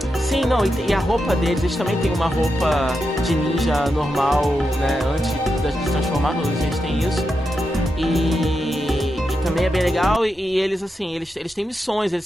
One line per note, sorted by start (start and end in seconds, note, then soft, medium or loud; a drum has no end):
0.00 0.36 C2 medium
0.00 0.14 C4 medium
0.00 10.16 D#4 medium
0.00 3.82 A#4 medium
0.00 10.16 C5 medium
0.14 0.31 G4 medium
0.14 darbuka ka medium
0.14 low woodblock medium
0.14 shaker medium
0.31 0.43 D#4 loud
0.31 open hi-hat soft
0.31 shaker soft
0.43 0.78 C2 medium
0.43 0.59 A#4 medium
0.43 kick loud
0.43 snare medium
0.43 open hi-hat medium
0.43 shaker soft
0.60 0.71 A#3 medium
0.60 open hi-hat soft
0.60 darbuka dum medium
0.60 low woodblock medium
0.65 open hi-hat medium
0.72 0.87 C4 medium
0.72 darbuka ka medium
0.72 shaker medium
0.88 1.21 G1 medium
0.88 0.96 F3 medium
0.88 0.97 A#3 medium
0.88 0.97 D#4 medium
0.88 1.00 G4 loud
0.88 open hi-hat soft
0.88 shaker soft
1.00 1.17 C4 medium
1.00 kick loud
1.00 open hi-hat medium
1.00 low woodblock medium
1.00 shaker soft
1.16 3.12 F3 medium
1.16 3.13 A#3 medium
1.16 3.14 D#4 loud
1.16 1.28 C5 loud
1.29 1.48 C2 medium
1.29 1.45 G4 medium
1.29 shaker medium
1.46 1.53 G3 medium
1.46 open hi-hat soft
1.46 darbuka ka medium
1.46 darbuka tek medium
1.46 low woodblock medium
1.46 shaker soft
1.57 1.68 C2 loud
1.57 1.73 D#4 medium
1.57 3.84 A#5 medium
1.57 kick loud
1.57 open hi-hat medium
1.57 shaker soft
1.75 1.86 C4 medium
1.75 shaker soft
1.86 2.02 G4 medium
1.86 darbuka dum medium
1.86 low woodblock medium
1.86 shaker medium
2.03 2.10 C2 medium
2.03 2.14 D#4 medium
2.03 open hi-hat soft
2.03 darbuka ka medium
2.03 darbuka tek medium
2.03 darbuka dum medium
2.03 shaker soft
2.15 2.31 A#4 medium
2.15 kick loud
2.15 open hi-hat medium
2.15 shaker soft
2.32 2.73 C2 medium
2.32 2.42 A#3 medium
2.32 low woodblock medium
2.32 shaker soft
2.42 2.59 C4 medium
2.42 open hi-hat soft
2.42 darbuka ka medium
2.42 darbuka tek medium
2.42 darbuka dum medium
2.42 shaker medium
2.60 2.71 G4 medium
2.60 open hi-hat soft
2.60 shaker soft
2.72 3.06 A#1 loud
2.72 2.88 C4 medium
2.72 kick loud
2.72 snare medium
2.72 open hi-hat medium
2.72 swell medium
2.72 low woodblock medium
2.72 shaker soft
2.89 2.99 C5 loud
2.89 open hi-hat soft
2.89 shaker soft
2.95 open hi-hat medium
3.01 3.16 G4 loud
3.01 shaker medium
3.16 3.24 A#1 medium
3.16 3.41 F3 medium
3.16 3.42 A#3 medium
3.16 3.42 D#4 loud
3.16 3.28 G4 medium
3.16 open hi-hat soft
3.16 darbuka ka soft
3.16 darbuka tek medium
3.16 low woodblock medium
3.16 shaker soft
3.29 3.45 C5 loud
3.29 kick loud
3.29 open hi-hat medium
3.29 shaker soft
3.45 3.54 F3 medium
3.45 3.54 A#3 medium
3.45 3.54 F4 medium
3.45 3.57 G4 medium
3.57 3.77 C2 medium
3.57 3.67 A#3 loud
3.57 low woodblock medium
3.57 shaker medium
3.74 3.85 D#4 medium
3.74 open hi-hat soft
3.74 darbuka tek medium
3.74 shaker soft
3.86 3.96 C2 loud
3.86 4.02 C4 medium
3.86 10.16 A#4 medium
3.86 8.39 G5 medium
3.86 kick medium
3.86 open hi-hat medium
3.86 shaker soft
4.03 4.13 C5 medium
4.15 4.30 G4 medium
4.15 low woodblock medium
4.15 shaker medium
4.31 4.38 C2 medium
4.31 4.38 G3 medium
4.31 open hi-hat soft
4.31 darbuka ka medium
4.31 shaker soft
4.43 4.58 D#4 loud
4.43 kick loud
4.43 open hi-hat medium
4.43 shaker soft
4.60 4.93 C2 medium
4.60 4.71 C4 medium
4.60 low woodblock medium
4.71 4.88 G4 medium
4.71 darbuka ka medium
4.71 shaker medium
4.89 5.00 D#4 loud
4.89 open hi-hat soft
4.89 shaker soft
5.00 5.35 C2 medium
5.00 5.16 A#4 medium
5.00 kick loud
5.00 snare medium
5.00 open hi-hat medium
5.00 low woodblock medium
5.00 shaker soft
5.17 5.28 A#3 medium
5.17 open hi-hat soft
5.17 darbuka dum medium
5.24 open hi-hat medium
5.29 5.44 C4 medium
5.29 darbuka ka medium
5.29 shaker medium
5.45 5.79 G1 loud
5.45 5.54 F3 medium
5.45 5.54 A#3 medium
5.45 5.54 D4 medium
5.45 5.57 G4 loud
5.45 open hi-hat soft
5.45 low woodblock medium
5.45 shaker soft
5.58 5.74 C4 medium
5.58 kick loud
5.58 open hi-hat medium
5.58 shaker soft
5.72 7.69 F3 medium
5.72 7.70 A#3 medium
5.72 5.85 C5 loud
5.76 7.71 D5 loud
5.86 6.05 C2 medium
5.86 6.01 G4 medium
5.86 low woodblock medium
5.86 shaker medium
6.03 6.10 G3 medium
6.03 open hi-hat soft
6.03 darbuka ka medium
6.03 darbuka tek medium
6.03 shaker soft
6.15 6.25 C2 loud
6.15 6.30 D#4 medium
6.15 kick loud
6.15 open hi-hat medium
6.15 shaker soft
6.32 6.43 C4 medium
6.32 low woodblock medium
6.43 6.59 G4 medium
6.43 darbuka dum medium
6.43 shaker medium
6.60 6.67 C2 medium
6.60 6.71 D#4 medium
6.60 open hi-hat soft
6.60 darbuka ka medium
6.60 shaker soft
6.72 6.88 A#4 medium
6.72 kick loud
6.72 open hi-hat medium
6.72 low woodblock medium
6.72 shaker soft
6.89 7.22 C2 medium
6.89 6.99 A#3 medium
7.00 7.16 C4 medium
7.00 darbuka ka medium
7.00 darbuka dum loud
7.00 shaker medium
7.17 7.28 G4 loud
7.17 open hi-hat soft
7.17 low woodblock medium
7.17 shaker soft
7.29 7.64 C2 medium
7.29 7.45 C4 medium
7.29 kick loud
7.29 snare medium
7.29 open hi-hat medium
7.29 shaker soft
7.46 7.56 C5 loud
7.46 open hi-hat soft
7.52 open hi-hat medium
7.57 7.73 G4 medium
7.57 low woodblock medium
7.57 shaker medium
7.74 8.07 G1 loud
7.74 7.82 F3 medium
7.74 7.81 G3 medium
7.74 7.83 A#3 medium
7.74 7.83 D4 loud
7.74 open hi-hat soft
7.74 darbuka tek medium
7.74 shaker soft
7.86 8.01 D#4 loud
7.86 kick loud
7.86 open hi-hat medium
7.86 shaker soft
8.02 8.41 F3 medium
8.02 8.42 A#3 medium
8.02 8.14 C4 medium
8.02 8.42 D5 loud
8.02 low woodblock medium
8.14 8.34 C2 medium
8.14 8.31 G4 medium
8.14 shaker medium
8.32 8.43 D#4 loud
8.32 open hi-hat soft
8.32 darbuka tek medium
8.32 shaker soft
8.43 8.53 C2 loud
8.43 8.59 A#4 medium
8.43 kick loud
8.43 open hi-hat medium
8.43 low woodblock medium
8.43 shaker soft
8.60 8.71 A#3 medium
8.72 8.87 C4 medium
8.72 shaker medium
8.89 8.96 C2 medium
8.89 9.00 G4 medium
8.89 open hi-hat soft
8.89 darbuka ka medium
8.89 low woodblock medium
8.89 shaker soft
9.00 9.17 C4 medium
9.00 kick loud
9.00 open hi-hat medium
9.00 shaker soft
9.18 9.50 C2 medium
9.18 9.28 C5 loud
9.29 9.44 G4 medium
9.29 darbuka ka medium
9.29 low woodblock medium
9.29 shaker medium
9.46 9.53 G3 medium
9.46 open hi-hat soft
9.46 shaker soft
9.57 9.92 C2 loud
9.57 9.73 D#4 loud
9.57 kick loud
9.57 snare medium
9.57 open hi-hat medium
9.57 shaker soft
9.74 9.86 C4 medium
9.74 open hi-hat soft
9.74 darbuka dum medium
9.74 low woodblock medium
9.81 open hi-hat medium
9.85 10.02 G4 medium
9.85 darbuka ka medium
9.85 shaker medium
10.02 10.16 G1 medium
10.02 10.11 F3 medium
10.02 10.11 A#3 medium
10.02 10.14 D#4 loud
10.02 10.12 D#4 medium
10.02 open hi-hat soft
10.02 shaker soft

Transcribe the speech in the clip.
Sim, não, e, e a roupa deles, eles também têm uma roupa de ninja normal, né? Antes da- de transformar, todos eles têm isso. E, e também é bem legal, e, e eles, assim, eles, eles têm missões, eles